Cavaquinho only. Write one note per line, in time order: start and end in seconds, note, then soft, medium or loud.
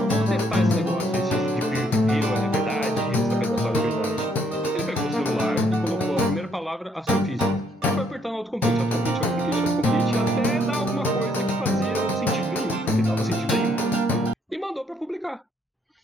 0.09 0.37 E4 medium
0.09 0.38 A4 medium
0.09 0.38 C#5 medium
0.09 0.38 G5 medium
0.38 0.51 E4 soft
0.38 0.52 A4 soft
0.38 0.52 C#5 medium
0.38 0.52 G5 medium
0.52 0.63 E4 medium
0.52 0.63 A4 medium
0.52 0.64 C#5 medium
0.52 0.63 G5 medium
0.86 1.13 A4 soft
0.86 1.12 C#5 soft
0.86 1.12 G5 soft
1.13 1.30 A4 soft
1.13 1.29 C#5 soft
1.13 1.29 G5 soft
1.30 1.59 D4 medium
1.30 1.59 C5 medium
1.30 1.60 D5 medium
1.30 1.60 F#5 medium
1.60 1.73 D4 soft
1.60 1.73 C5 medium
1.60 1.74 D5 medium
1.60 1.74 F#5 medium
1.74 1.85 D4 medium
1.74 1.85 C5 medium
1.74 1.85 D5 medium
1.74 1.85 F#5 medium
2.08 2.20 C5 soft
2.08 2.21 D5 soft
2.08 2.21 F#5 soft
2.21 2.36 D4 medium
2.21 2.35 C5 medium
2.21 2.34 D5 medium
2.21 2.33 F#5 medium
2.35 2.51 C5 soft
2.35 2.51 D5 soft
2.35 2.50 F#5 soft
2.52 2.81 G4 medium
2.52 2.81 A#4 medium
2.52 2.82 D#5 medium
2.52 2.82 G5 medium
2.82 2.95 G4 soft
2.82 2.96 A#4 medium
2.82 2.96 D#5 medium
2.82 2.96 G5 soft
2.96 3.07 G4 medium
2.96 3.07 A#4 medium
2.96 3.07 D#5 medium
2.96 3.07 G5 medium
3.30 3.57 A#4 soft
3.30 3.56 D#5 soft
3.30 3.55 G5 soft
3.56 3.73 A#4 soft
3.56 3.73 D#5 soft
3.56 3.72 G5 soft
3.74 4.02 D#4 medium
3.74 4.03 A#4 medium
3.74 4.04 C5 medium
3.74 4.04 D#5 medium
4.04 4.17 D#4 soft
4.04 4.17 A#4 soft
4.04 4.17 C5 medium
4.04 4.17 D#5 medium
4.18 4.28 D#4 medium
4.18 4.28 A#4 medium
4.18 4.29 C5 medium
4.18 4.29 D#5 medium
4.51 4.63 A#4 soft
4.51 4.63 C5 soft
4.51 4.64 D#5 soft
4.63 4.79 D#4 medium
4.63 4.78 A#4 medium
4.63 4.78 C5 medium
4.63 4.77 D#5 medium
4.78 4.95 A#4 soft
4.78 4.94 C5 soft
4.78 4.94 D#5 soft
4.95 5.24 D4 medium
4.95 5.24 A4 medium
4.95 5.25 D5 medium
4.95 5.25 F#5 medium
5.25 5.37 D4 soft
5.25 5.38 A4 soft
5.25 5.38 D5 soft
5.25 5.38 F#5 soft
5.38 5.50 D4 medium
5.38 5.50 A4 medium
5.38 5.50 D5 medium
5.38 5.50 F#5 medium
5.72 6.00 A4 soft
5.72 5.99 D5 soft
5.72 5.98 F#5 soft
5.99 6.16 A4 soft
5.99 6.16 D5 soft
5.99 6.15 F#5 soft
6.17 6.27 G4 medium
6.17 6.27 A#4 medium
6.17 6.27 D5 medium
7.07 7.18 G4 medium
7.07 7.18 A#4 medium
7.07 7.18 D5 medium
7.39 7.49 G4 medium
7.39 7.49 A#4 medium
7.39 7.49 D5 medium
7.82 7.94 G4 medium
7.82 7.94 A#4 medium
7.82 7.93 D5 medium
8.62 8.89 A4 medium
8.62 8.90 D5 medium
8.62 8.91 F5 medium
8.62 8.91 A#5 medium
8.91 9.04 A4 medium
8.91 9.04 D5 soft
8.91 9.04 F5 medium
8.91 9.05 A#5 medium
9.05 9.15 A4 medium
9.05 9.16 D5 medium
9.05 9.16 F5 medium
9.05 9.16 A#5 medium
9.39 9.51 D5 soft
9.39 9.51 F5 soft
9.39 9.52 A#5 soft
9.52 9.66 A4 medium
9.52 9.67 D5 medium
9.52 9.66 F5 medium
9.52 9.65 A#5 medium
9.66 9.82 D5 soft
9.66 9.82 F5 soft
9.66 9.81 A#5 medium
9.83 10.11 D4 medium
9.83 10.12 G4 medium
9.83 10.13 D5 medium
9.83 10.12 D#5 medium
10.12 10.25 D4 medium
10.12 10.25 G4 soft
10.12 10.26 D5 medium
10.12 10.25 D#5 medium
10.26 10.37 D4 medium
10.26 10.37 G4 medium
10.26 10.37 D5 medium
10.26 10.37 D#5 medium
10.59 10.87 G4 soft
10.59 10.86 D5 medium
10.59 10.86 D#5 soft
10.87 11.03 G4 soft
10.87 11.02 D5 soft
10.87 11.03 D#5 soft
11.04 11.33 D#4 medium
11.04 11.34 A#4 medium
11.04 11.34 C5 medium
11.04 11.35 D#5 medium
11.34 11.47 D#4 medium
11.34 11.47 A#4 medium
11.34 11.48 C5 medium
11.34 11.48 D#5 medium
11.49 11.59 D#4 medium
11.49 11.59 A#4 medium
11.49 11.59 C5 medium
11.49 11.59 D#5 medium
11.82 11.95 A#4 soft
11.82 11.96 C5 soft
11.82 11.96 D#5 soft
11.95 12.10 D#4 medium
11.95 12.10 A#4 medium
11.95 12.11 C5 medium
11.95 12.10 D#5 medium
12.11 12.26 A#4 soft
12.11 12.26 C5 soft
12.11 12.25 D#5 soft
12.28 12.56 D4 medium
12.28 12.57 A4 medium
12.28 12.57 C5 medium
12.28 12.57 F5 medium
12.57 12.70 D4 soft
12.57 12.71 A4 medium
12.57 12.71 C5 soft
12.57 12.71 F5 medium
12.72 12.81 D4 medium
12.72 12.81 A4 medium
12.72 12.82 C5 medium
12.72 12.81 F5 medium
13.05 13.33 A4 soft
13.05 13.32 C5 soft
13.05 13.31 F5 soft
13.32 13.48 A4 soft
13.32 13.47 C5 soft
13.32 13.47 F5 soft
13.49 13.77 D4 medium
13.49 13.78 A#4 medium
13.49 13.78 F5 medium
13.49 13.78 G5 medium
13.79 13.92 D4 medium
13.79 13.92 A#4 medium
13.79 13.92 F5 medium
13.79 13.92 G5 medium
13.93 14.03 D4 medium
13.93 14.03 A#4 medium
13.93 14.03 F5 medium
13.93 14.03 G5 medium
14.26 14.33 A#4 soft
14.26 14.33 F5 soft
14.26 14.33 G5 soft